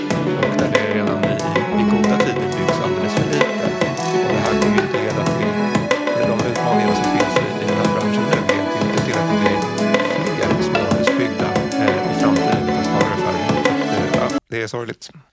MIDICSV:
0, 0, Header, 1, 6, 480
1, 0, Start_track
1, 0, Key_signature, 3, "minor"
1, 0, Tempo, 645161
1, 77, Time_signature, 4, 2, 24, 8
1, 10699, End_track
2, 0, Start_track
2, 0, Title_t, "Soft synth lead"
2, 0, Program_c, 0, 80
2, 318, Note_on_c, 0, 76, 105
2, 1008, Note_off_c, 0, 76, 0
2, 1037, Note_on_c, 0, 80, 115
2, 1488, Note_off_c, 0, 80, 0
2, 1517, Note_on_c, 0, 78, 107
2, 1852, Note_off_c, 0, 78, 0
2, 1996, Note_on_c, 0, 76, 104
2, 2447, Note_off_c, 0, 76, 0
2, 2476, Note_on_c, 0, 76, 97
2, 2957, Note_on_c, 0, 78, 101
2, 2968, Note_off_c, 0, 76, 0
2, 3196, Note_on_c, 0, 76, 93
2, 3207, Note_off_c, 0, 78, 0
2, 3677, Note_off_c, 0, 76, 0
2, 4159, Note_on_c, 0, 74, 102
2, 4878, Note_on_c, 0, 78, 121
2, 4890, Note_off_c, 0, 74, 0
2, 5358, Note_on_c, 0, 76, 97
2, 5369, Note_off_c, 0, 78, 0
2, 5718, Note_off_c, 0, 76, 0
2, 6078, Note_on_c, 0, 76, 100
2, 6800, Note_on_c, 0, 80, 123
2, 6811, Note_off_c, 0, 76, 0
2, 7274, Note_off_c, 0, 80, 0
2, 7279, Note_on_c, 0, 76, 85
2, 7613, Note_off_c, 0, 76, 0
2, 7998, Note_on_c, 0, 74, 88
2, 8238, Note_on_c, 0, 76, 94
2, 8250, Note_off_c, 0, 74, 0
2, 8478, Note_on_c, 0, 78, 103
2, 8489, Note_off_c, 0, 76, 0
2, 9194, Note_off_c, 0, 78, 0
2, 9198, Note_on_c, 0, 78, 108
2, 9679, Note_on_c, 0, 81, 119
2, 9690, Note_off_c, 0, 78, 0
2, 9914, Note_off_c, 0, 81, 0
2, 9918, Note_on_c, 0, 80, 108
2, 10158, Note_on_c, 0, 78, 103
2, 10169, Note_off_c, 0, 80, 0
2, 10397, Note_on_c, 0, 76, 97
2, 10409, Note_off_c, 0, 78, 0
2, 10699, Note_off_c, 0, 76, 0
2, 10699, End_track
3, 0, Start_track
3, 0, Title_t, "Ambient pad"
3, 0, Program_c, 1, 92
3, 0, Note_on_c, 1, 55, 82
3, 0, Note_on_c, 1, 62, 85
3, 0, Note_on_c, 1, 69, 70
3, 0, Note_on_c, 1, 71, 89
3, 78, Note_off_c, 1, 55, 0
3, 78, Note_off_c, 1, 62, 0
3, 78, Note_on_c, 1, 66, 92
3, 643, Note_on_c, 1, 76, 76
3, 688, Note_off_c, 1, 71, 0
3, 968, Note_off_c, 1, 69, 0
3, 1091, Note_on_c, 1, 80, 78
3, 1373, Note_on_c, 1, 81, 86
3, 3918, Note_off_c, 1, 81, 0
3, 3918, Note_on_c, 1, 64, 94
3, 4256, Note_on_c, 1, 71, 92
3, 5165, Note_on_c, 1, 74, 94
3, 5318, Note_off_c, 1, 76, 0
3, 5454, Note_off_c, 1, 66, 0
3, 7759, Note_on_c, 1, 62, 91
3, 7980, Note_on_c, 1, 69, 76
3, 8546, Note_off_c, 1, 71, 0
3, 8808, Note_on_c, 1, 76, 74
3, 8897, Note_off_c, 1, 64, 0
3, 9294, Note_off_c, 1, 80, 0
3, 10699, Note_off_c, 1, 62, 0
3, 10699, Note_off_c, 1, 69, 0
3, 10699, Note_off_c, 1, 74, 0
3, 10699, Note_off_c, 1, 76, 0
3, 10699, End_track
4, 0, Start_track
4, 0, Title_t, "Felt piano"
4, 0, Program_c, 2, 0
4, 78, Note_on_c, 2, 52, 81
4, 129, Note_off_c, 2, 52, 0
4, 198, Note_on_c, 2, 54, 103
4, 312, Note_off_c, 2, 54, 0
4, 317, Note_on_c, 2, 56, 77
4, 431, Note_off_c, 2, 56, 0
4, 557, Note_on_c, 2, 57, 102
4, 642, Note_off_c, 2, 57, 0
4, 678, Note_on_c, 2, 56, 75
4, 792, Note_off_c, 2, 56, 0
4, 797, Note_on_c, 2, 54, 79
4, 882, Note_off_c, 2, 54, 0
4, 1037, Note_on_c, 2, 52, 85
4, 1088, Note_off_c, 2, 52, 0
4, 1156, Note_on_c, 2, 54, 102
4, 1271, Note_off_c, 2, 54, 0
4, 1277, Note_on_c, 2, 56, 77
4, 1391, Note_off_c, 2, 56, 0
4, 1397, Note_on_c, 2, 57, 99
4, 1482, Note_off_c, 2, 57, 0
4, 1517, Note_on_c, 2, 56, 105
4, 1602, Note_off_c, 2, 56, 0
4, 1757, Note_on_c, 2, 54, 78
4, 1842, Note_off_c, 2, 54, 0
4, 1877, Note_on_c, 2, 52, 76
4, 1985, Note_off_c, 2, 52, 0
4, 1996, Note_on_c, 2, 52, 84
4, 2048, Note_off_c, 2, 52, 0
4, 2117, Note_on_c, 2, 54, 100
4, 2231, Note_off_c, 2, 54, 0
4, 2237, Note_on_c, 2, 56, 76
4, 2351, Note_off_c, 2, 56, 0
4, 2477, Note_on_c, 2, 57, 101
4, 2562, Note_off_c, 2, 57, 0
4, 2597, Note_on_c, 2, 56, 79
4, 2711, Note_off_c, 2, 56, 0
4, 2717, Note_on_c, 2, 54, 76
4, 2802, Note_off_c, 2, 54, 0
4, 2958, Note_on_c, 2, 52, 83
4, 3008, Note_off_c, 2, 52, 0
4, 3078, Note_on_c, 2, 54, 101
4, 3192, Note_off_c, 2, 54, 0
4, 3198, Note_on_c, 2, 56, 76
4, 3312, Note_off_c, 2, 56, 0
4, 3317, Note_on_c, 2, 57, 97
4, 3402, Note_off_c, 2, 57, 0
4, 3438, Note_on_c, 2, 56, 107
4, 3522, Note_off_c, 2, 56, 0
4, 3677, Note_on_c, 2, 54, 78
4, 3762, Note_off_c, 2, 54, 0
4, 3797, Note_on_c, 2, 52, 77
4, 3907, Note_off_c, 2, 52, 0
4, 3918, Note_on_c, 2, 52, 84
4, 3968, Note_off_c, 2, 52, 0
4, 4038, Note_on_c, 2, 56, 102
4, 4152, Note_off_c, 2, 56, 0
4, 4158, Note_on_c, 2, 59, 76
4, 4272, Note_off_c, 2, 59, 0
4, 4398, Note_on_c, 2, 62, 103
4, 4482, Note_off_c, 2, 62, 0
4, 4517, Note_on_c, 2, 59, 78
4, 4632, Note_off_c, 2, 59, 0
4, 4638, Note_on_c, 2, 56, 80
4, 4722, Note_off_c, 2, 56, 0
4, 4878, Note_on_c, 2, 52, 84
4, 4928, Note_off_c, 2, 52, 0
4, 4997, Note_on_c, 2, 56, 102
4, 5111, Note_off_c, 2, 56, 0
4, 5117, Note_on_c, 2, 59, 76
4, 5231, Note_off_c, 2, 59, 0
4, 5237, Note_on_c, 2, 62, 100
4, 5322, Note_off_c, 2, 62, 0
4, 5358, Note_on_c, 2, 59, 104
4, 5442, Note_off_c, 2, 59, 0
4, 5597, Note_on_c, 2, 56, 76
4, 5682, Note_off_c, 2, 56, 0
4, 5717, Note_on_c, 2, 52, 79
4, 5826, Note_off_c, 2, 52, 0
4, 5837, Note_on_c, 2, 52, 85
4, 5888, Note_off_c, 2, 52, 0
4, 5958, Note_on_c, 2, 56, 101
4, 6072, Note_off_c, 2, 56, 0
4, 6078, Note_on_c, 2, 59, 75
4, 6192, Note_off_c, 2, 59, 0
4, 6318, Note_on_c, 2, 62, 100
4, 6402, Note_off_c, 2, 62, 0
4, 6438, Note_on_c, 2, 59, 77
4, 6552, Note_off_c, 2, 59, 0
4, 6558, Note_on_c, 2, 56, 76
4, 6642, Note_off_c, 2, 56, 0
4, 6798, Note_on_c, 2, 52, 86
4, 6848, Note_off_c, 2, 52, 0
4, 6917, Note_on_c, 2, 56, 100
4, 7031, Note_off_c, 2, 56, 0
4, 7037, Note_on_c, 2, 59, 78
4, 7122, Note_off_c, 2, 59, 0
4, 7158, Note_on_c, 2, 68, 77
4, 7242, Note_off_c, 2, 68, 0
4, 7277, Note_on_c, 2, 56, 101
4, 7362, Note_off_c, 2, 56, 0
4, 7398, Note_on_c, 2, 62, 73
4, 7482, Note_off_c, 2, 62, 0
4, 7518, Note_on_c, 2, 59, 77
4, 7568, Note_off_c, 2, 59, 0
4, 7638, Note_on_c, 2, 68, 79
4, 7752, Note_off_c, 2, 68, 0
4, 7759, Note_on_c, 2, 52, 83
4, 7809, Note_off_c, 2, 52, 0
4, 7878, Note_on_c, 2, 54, 100
4, 7992, Note_off_c, 2, 54, 0
4, 7999, Note_on_c, 2, 57, 77
4, 8112, Note_off_c, 2, 57, 0
4, 8238, Note_on_c, 2, 61, 102
4, 8322, Note_off_c, 2, 61, 0
4, 8359, Note_on_c, 2, 57, 78
4, 8472, Note_off_c, 2, 57, 0
4, 8478, Note_on_c, 2, 54, 79
4, 8562, Note_off_c, 2, 54, 0
4, 8718, Note_on_c, 2, 61, 85
4, 8802, Note_off_c, 2, 61, 0
4, 8839, Note_on_c, 2, 54, 104
4, 8952, Note_off_c, 2, 54, 0
4, 8959, Note_on_c, 2, 57, 76
4, 9072, Note_off_c, 2, 57, 0
4, 9078, Note_on_c, 2, 61, 102
4, 9162, Note_off_c, 2, 61, 0
4, 9198, Note_on_c, 2, 57, 102
4, 9282, Note_off_c, 2, 57, 0
4, 9438, Note_on_c, 2, 54, 80
4, 9522, Note_off_c, 2, 54, 0
4, 9558, Note_on_c, 2, 52, 78
4, 9666, Note_off_c, 2, 52, 0
4, 9677, Note_on_c, 2, 52, 83
4, 9728, Note_off_c, 2, 52, 0
4, 9798, Note_on_c, 2, 54, 101
4, 9912, Note_off_c, 2, 54, 0
4, 9918, Note_on_c, 2, 57, 79
4, 10032, Note_off_c, 2, 57, 0
4, 10157, Note_on_c, 2, 61, 104
4, 10242, Note_off_c, 2, 61, 0
4, 10277, Note_on_c, 2, 57, 79
4, 10391, Note_off_c, 2, 57, 0
4, 10397, Note_on_c, 2, 54, 79
4, 10482, Note_off_c, 2, 54, 0
4, 10637, Note_on_c, 2, 61, 84
4, 10699, Note_off_c, 2, 61, 0
4, 10699, End_track
5, 0, Start_track
5, 0, Title_t, "Acid bass"
5, 0, Program_c, 3, 38
5, 78, Note_on_c, 3, 30, 100
5, 394, Note_off_c, 3, 30, 0
5, 438, Note_on_c, 3, 30, 92
5, 530, Note_off_c, 3, 30, 0
5, 918, Note_on_c, 3, 30, 82
5, 1011, Note_off_c, 3, 30, 0
5, 1277, Note_on_c, 3, 37, 90
5, 1594, Note_off_c, 3, 37, 0
5, 1638, Note_on_c, 3, 30, 80
5, 2194, Note_off_c, 3, 30, 0
5, 2357, Note_on_c, 3, 30, 92
5, 2450, Note_off_c, 3, 30, 0
5, 2837, Note_on_c, 3, 30, 85
5, 2930, Note_off_c, 3, 30, 0
5, 3197, Note_on_c, 3, 30, 86
5, 3290, Note_off_c, 3, 30, 0
5, 3318, Note_on_c, 3, 37, 102
5, 3558, Note_on_c, 3, 30, 79
5, 3569, Note_off_c, 3, 37, 0
5, 3651, Note_off_c, 3, 30, 0
5, 3797, Note_on_c, 3, 30, 101
5, 3890, Note_off_c, 3, 30, 0
5, 3917, Note_on_c, 3, 28, 98
5, 4234, Note_off_c, 3, 28, 0
5, 4278, Note_on_c, 3, 28, 90
5, 4370, Note_off_c, 3, 28, 0
5, 4757, Note_on_c, 3, 28, 83
5, 4850, Note_off_c, 3, 28, 0
5, 5117, Note_on_c, 3, 35, 93
5, 5434, Note_off_c, 3, 35, 0
5, 5478, Note_on_c, 3, 28, 81
5, 6034, Note_off_c, 3, 28, 0
5, 6198, Note_on_c, 3, 28, 91
5, 6291, Note_off_c, 3, 28, 0
5, 6678, Note_on_c, 3, 28, 84
5, 6770, Note_off_c, 3, 28, 0
5, 7037, Note_on_c, 3, 35, 102
5, 7130, Note_off_c, 3, 35, 0
5, 7158, Note_on_c, 3, 26, 89
5, 7517, Note_on_c, 3, 28, 97
5, 7528, Note_off_c, 3, 26, 0
5, 7610, Note_off_c, 3, 28, 0
5, 7758, Note_on_c, 3, 38, 102
5, 8074, Note_off_c, 3, 38, 0
5, 8118, Note_on_c, 3, 38, 88
5, 8210, Note_off_c, 3, 38, 0
5, 8598, Note_on_c, 3, 38, 85
5, 8691, Note_off_c, 3, 38, 0
5, 8957, Note_on_c, 3, 33, 90
5, 9274, Note_off_c, 3, 33, 0
5, 9318, Note_on_c, 3, 38, 79
5, 9874, Note_off_c, 3, 38, 0
5, 10038, Note_on_c, 3, 38, 88
5, 10131, Note_off_c, 3, 38, 0
5, 10517, Note_on_c, 3, 38, 87
5, 10610, Note_off_c, 3, 38, 0
5, 10699, End_track
6, 0, Start_track
6, 0, Title_t, "Drums"
6, 78, Note_on_c, 9, 36, 112
6, 78, Note_on_c, 9, 37, 54
6, 78, Note_on_c, 9, 42, 67
6, 152, Note_off_c, 9, 36, 0
6, 153, Note_off_c, 9, 37, 0
6, 153, Note_off_c, 9, 42, 0
6, 318, Note_on_c, 9, 37, 86
6, 392, Note_off_c, 9, 37, 0
6, 438, Note_on_c, 9, 36, 124
6, 438, Note_on_c, 9, 42, 53
6, 512, Note_off_c, 9, 36, 0
6, 512, Note_off_c, 9, 42, 0
6, 558, Note_on_c, 9, 37, 120
6, 558, Note_on_c, 9, 42, 68
6, 632, Note_off_c, 9, 37, 0
6, 632, Note_off_c, 9, 42, 0
6, 678, Note_on_c, 9, 37, 54
6, 752, Note_off_c, 9, 37, 0
6, 798, Note_on_c, 9, 36, 87
6, 872, Note_off_c, 9, 36, 0
6, 918, Note_on_c, 9, 36, 109
6, 918, Note_on_c, 9, 37, 57
6, 992, Note_off_c, 9, 36, 0
6, 992, Note_off_c, 9, 37, 0
6, 1038, Note_on_c, 9, 42, 67
6, 1112, Note_off_c, 9, 42, 0
6, 1158, Note_on_c, 9, 37, 83
6, 1232, Note_off_c, 9, 37, 0
6, 1518, Note_on_c, 9, 37, 58
6, 1518, Note_on_c, 9, 42, 71
6, 1592, Note_off_c, 9, 37, 0
6, 1592, Note_off_c, 9, 42, 0
6, 1638, Note_on_c, 9, 36, 123
6, 1638, Note_on_c, 9, 37, 116
6, 1638, Note_on_c, 9, 42, 39
6, 1712, Note_off_c, 9, 36, 0
6, 1712, Note_off_c, 9, 37, 0
6, 1712, Note_off_c, 9, 42, 0
6, 1758, Note_on_c, 9, 37, 57
6, 1832, Note_off_c, 9, 37, 0
6, 1877, Note_on_c, 9, 42, 57
6, 1952, Note_off_c, 9, 42, 0
6, 1997, Note_on_c, 9, 36, 109
6, 1998, Note_on_c, 9, 37, 79
6, 1998, Note_on_c, 9, 42, 70
6, 2072, Note_off_c, 9, 36, 0
6, 2072, Note_off_c, 9, 37, 0
6, 2072, Note_off_c, 9, 42, 0
6, 2357, Note_on_c, 9, 37, 51
6, 2357, Note_on_c, 9, 42, 54
6, 2358, Note_on_c, 9, 36, 127
6, 2432, Note_off_c, 9, 36, 0
6, 2432, Note_off_c, 9, 37, 0
6, 2432, Note_off_c, 9, 42, 0
6, 2477, Note_on_c, 9, 42, 70
6, 2537, Note_on_c, 9, 37, 127
6, 2551, Note_off_c, 9, 42, 0
6, 2597, Note_off_c, 9, 37, 0
6, 2597, Note_on_c, 9, 37, 54
6, 2672, Note_off_c, 9, 37, 0
6, 2718, Note_on_c, 9, 36, 89
6, 2792, Note_off_c, 9, 36, 0
6, 2837, Note_on_c, 9, 36, 110
6, 2837, Note_on_c, 9, 37, 80
6, 2837, Note_on_c, 9, 42, 57
6, 2911, Note_off_c, 9, 37, 0
6, 2911, Note_off_c, 9, 42, 0
6, 2912, Note_off_c, 9, 36, 0
6, 2957, Note_on_c, 9, 42, 66
6, 2977, Note_off_c, 9, 42, 0
6, 2977, Note_on_c, 9, 42, 53
6, 2998, Note_off_c, 9, 42, 0
6, 2998, Note_on_c, 9, 42, 45
6, 3018, Note_off_c, 9, 42, 0
6, 3018, Note_on_c, 9, 42, 37
6, 3038, Note_off_c, 9, 42, 0
6, 3038, Note_on_c, 9, 42, 30
6, 3057, Note_off_c, 9, 42, 0
6, 3057, Note_on_c, 9, 42, 25
6, 3132, Note_off_c, 9, 42, 0
6, 3197, Note_on_c, 9, 37, 54
6, 3272, Note_off_c, 9, 37, 0
6, 3317, Note_on_c, 9, 42, 54
6, 3391, Note_off_c, 9, 42, 0
6, 3437, Note_on_c, 9, 37, 55
6, 3437, Note_on_c, 9, 42, 72
6, 3511, Note_off_c, 9, 37, 0
6, 3511, Note_off_c, 9, 42, 0
6, 3557, Note_on_c, 9, 37, 126
6, 3557, Note_on_c, 9, 42, 38
6, 3631, Note_off_c, 9, 37, 0
6, 3631, Note_off_c, 9, 42, 0
6, 3676, Note_on_c, 9, 37, 82
6, 3751, Note_off_c, 9, 37, 0
6, 3797, Note_on_c, 9, 42, 55
6, 3871, Note_off_c, 9, 42, 0
6, 3916, Note_on_c, 9, 42, 67
6, 3918, Note_on_c, 9, 36, 116
6, 3991, Note_off_c, 9, 42, 0
6, 3992, Note_off_c, 9, 36, 0
6, 4037, Note_on_c, 9, 37, 55
6, 4111, Note_off_c, 9, 37, 0
6, 4277, Note_on_c, 9, 37, 49
6, 4277, Note_on_c, 9, 42, 54
6, 4278, Note_on_c, 9, 36, 123
6, 4351, Note_off_c, 9, 37, 0
6, 4351, Note_off_c, 9, 42, 0
6, 4352, Note_off_c, 9, 36, 0
6, 4397, Note_on_c, 9, 37, 127
6, 4397, Note_on_c, 9, 42, 71
6, 4471, Note_off_c, 9, 37, 0
6, 4471, Note_off_c, 9, 42, 0
6, 4517, Note_on_c, 9, 37, 74
6, 4592, Note_off_c, 9, 37, 0
6, 4638, Note_on_c, 9, 36, 87
6, 4712, Note_off_c, 9, 36, 0
6, 4757, Note_on_c, 9, 42, 56
6, 4758, Note_on_c, 9, 36, 113
6, 4832, Note_off_c, 9, 36, 0
6, 4832, Note_off_c, 9, 42, 0
6, 4878, Note_on_c, 9, 37, 52
6, 4878, Note_on_c, 9, 42, 68
6, 4952, Note_off_c, 9, 37, 0
6, 4952, Note_off_c, 9, 42, 0
6, 5117, Note_on_c, 9, 37, 51
6, 5192, Note_off_c, 9, 37, 0
6, 5237, Note_on_c, 9, 42, 56
6, 5312, Note_off_c, 9, 42, 0
6, 5358, Note_on_c, 9, 37, 82
6, 5358, Note_on_c, 9, 42, 73
6, 5432, Note_off_c, 9, 37, 0
6, 5432, Note_off_c, 9, 42, 0
6, 5478, Note_on_c, 9, 36, 127
6, 5478, Note_on_c, 9, 37, 127
6, 5478, Note_on_c, 9, 42, 39
6, 5552, Note_off_c, 9, 36, 0
6, 5552, Note_off_c, 9, 37, 0
6, 5552, Note_off_c, 9, 42, 0
6, 5717, Note_on_c, 9, 37, 47
6, 5717, Note_on_c, 9, 42, 52
6, 5747, Note_off_c, 9, 37, 0
6, 5747, Note_on_c, 9, 37, 41
6, 5778, Note_off_c, 9, 37, 0
6, 5778, Note_on_c, 9, 37, 33
6, 5792, Note_off_c, 9, 42, 0
6, 5808, Note_off_c, 9, 37, 0
6, 5808, Note_on_c, 9, 37, 27
6, 5838, Note_on_c, 9, 36, 115
6, 5838, Note_on_c, 9, 42, 64
6, 5882, Note_off_c, 9, 37, 0
6, 5912, Note_off_c, 9, 36, 0
6, 5912, Note_off_c, 9, 42, 0
6, 5957, Note_on_c, 9, 42, 37
6, 6032, Note_off_c, 9, 42, 0
6, 6197, Note_on_c, 9, 37, 73
6, 6197, Note_on_c, 9, 42, 50
6, 6198, Note_on_c, 9, 36, 123
6, 6272, Note_off_c, 9, 36, 0
6, 6272, Note_off_c, 9, 37, 0
6, 6272, Note_off_c, 9, 42, 0
6, 6317, Note_on_c, 9, 37, 123
6, 6317, Note_on_c, 9, 42, 66
6, 6392, Note_off_c, 9, 37, 0
6, 6392, Note_off_c, 9, 42, 0
6, 6558, Note_on_c, 9, 36, 91
6, 6558, Note_on_c, 9, 37, 23
6, 6558, Note_on_c, 9, 42, 37
6, 6588, Note_off_c, 9, 37, 0
6, 6588, Note_on_c, 9, 37, 28
6, 6618, Note_off_c, 9, 37, 0
6, 6618, Note_on_c, 9, 37, 35
6, 6632, Note_off_c, 9, 36, 0
6, 6632, Note_off_c, 9, 42, 0
6, 6647, Note_off_c, 9, 37, 0
6, 6647, Note_on_c, 9, 37, 41
6, 6677, Note_on_c, 9, 36, 114
6, 6678, Note_on_c, 9, 42, 54
6, 6722, Note_off_c, 9, 37, 0
6, 6752, Note_off_c, 9, 36, 0
6, 6752, Note_off_c, 9, 42, 0
6, 6797, Note_on_c, 9, 37, 50
6, 6797, Note_on_c, 9, 42, 64
6, 6872, Note_off_c, 9, 37, 0
6, 6872, Note_off_c, 9, 42, 0
6, 7037, Note_on_c, 9, 37, 76
6, 7112, Note_off_c, 9, 37, 0
6, 7158, Note_on_c, 9, 42, 51
6, 7232, Note_off_c, 9, 42, 0
6, 7277, Note_on_c, 9, 42, 70
6, 7352, Note_off_c, 9, 42, 0
6, 7398, Note_on_c, 9, 37, 119
6, 7398, Note_on_c, 9, 42, 37
6, 7437, Note_off_c, 9, 37, 0
6, 7437, Note_on_c, 9, 37, 93
6, 7472, Note_off_c, 9, 42, 0
6, 7478, Note_off_c, 9, 37, 0
6, 7478, Note_on_c, 9, 37, 79
6, 7518, Note_off_c, 9, 37, 0
6, 7518, Note_on_c, 9, 37, 66
6, 7558, Note_off_c, 9, 37, 0
6, 7558, Note_on_c, 9, 37, 54
6, 7598, Note_off_c, 9, 37, 0
6, 7598, Note_on_c, 9, 37, 44
6, 7638, Note_off_c, 9, 37, 0
6, 7638, Note_on_c, 9, 37, 50
6, 7638, Note_on_c, 9, 42, 52
6, 7712, Note_off_c, 9, 37, 0
6, 7712, Note_off_c, 9, 42, 0
6, 7758, Note_on_c, 9, 37, 51
6, 7758, Note_on_c, 9, 42, 62
6, 7818, Note_on_c, 9, 36, 113
6, 7832, Note_off_c, 9, 37, 0
6, 7832, Note_off_c, 9, 42, 0
6, 7892, Note_off_c, 9, 36, 0
6, 7998, Note_on_c, 9, 37, 77
6, 8072, Note_off_c, 9, 37, 0
6, 8118, Note_on_c, 9, 36, 118
6, 8118, Note_on_c, 9, 42, 50
6, 8192, Note_off_c, 9, 36, 0
6, 8192, Note_off_c, 9, 42, 0
6, 8238, Note_on_c, 9, 37, 120
6, 8238, Note_on_c, 9, 42, 67
6, 8312, Note_off_c, 9, 37, 0
6, 8312, Note_off_c, 9, 42, 0
6, 8478, Note_on_c, 9, 36, 88
6, 8552, Note_off_c, 9, 36, 0
6, 8598, Note_on_c, 9, 36, 106
6, 8598, Note_on_c, 9, 37, 53
6, 8598, Note_on_c, 9, 42, 53
6, 8672, Note_off_c, 9, 36, 0
6, 8672, Note_off_c, 9, 37, 0
6, 8672, Note_off_c, 9, 42, 0
6, 8718, Note_on_c, 9, 42, 64
6, 8792, Note_off_c, 9, 42, 0
6, 8837, Note_on_c, 9, 37, 77
6, 8912, Note_off_c, 9, 37, 0
6, 9078, Note_on_c, 9, 42, 50
6, 9152, Note_off_c, 9, 42, 0
6, 9197, Note_on_c, 9, 37, 53
6, 9197, Note_on_c, 9, 42, 66
6, 9272, Note_off_c, 9, 37, 0
6, 9272, Note_off_c, 9, 42, 0
6, 9317, Note_on_c, 9, 42, 36
6, 9318, Note_on_c, 9, 36, 123
6, 9392, Note_off_c, 9, 36, 0
6, 9392, Note_off_c, 9, 42, 0
6, 9438, Note_on_c, 9, 37, 50
6, 9512, Note_off_c, 9, 37, 0
6, 9558, Note_on_c, 9, 42, 51
6, 9632, Note_off_c, 9, 42, 0
6, 9678, Note_on_c, 9, 36, 107
6, 9678, Note_on_c, 9, 37, 79
6, 9678, Note_on_c, 9, 42, 63
6, 9752, Note_off_c, 9, 36, 0
6, 9752, Note_off_c, 9, 37, 0
6, 9752, Note_off_c, 9, 42, 0
6, 10038, Note_on_c, 9, 36, 118
6, 10038, Note_on_c, 9, 42, 50
6, 10098, Note_on_c, 9, 37, 52
6, 10112, Note_off_c, 9, 36, 0
6, 10112, Note_off_c, 9, 42, 0
6, 10158, Note_off_c, 9, 37, 0
6, 10158, Note_on_c, 9, 37, 116
6, 10158, Note_on_c, 9, 42, 64
6, 10232, Note_off_c, 9, 37, 0
6, 10232, Note_off_c, 9, 42, 0
6, 10277, Note_on_c, 9, 37, 51
6, 10352, Note_off_c, 9, 37, 0
6, 10398, Note_on_c, 9, 36, 83
6, 10472, Note_off_c, 9, 36, 0
6, 10517, Note_on_c, 9, 36, 104
6, 10518, Note_on_c, 9, 37, 79
6, 10518, Note_on_c, 9, 42, 51
6, 10592, Note_off_c, 9, 36, 0
6, 10592, Note_off_c, 9, 37, 0
6, 10592, Note_off_c, 9, 42, 0
6, 10637, Note_on_c, 9, 42, 65
6, 10699, Note_off_c, 9, 42, 0
6, 10699, End_track
0, 0, End_of_file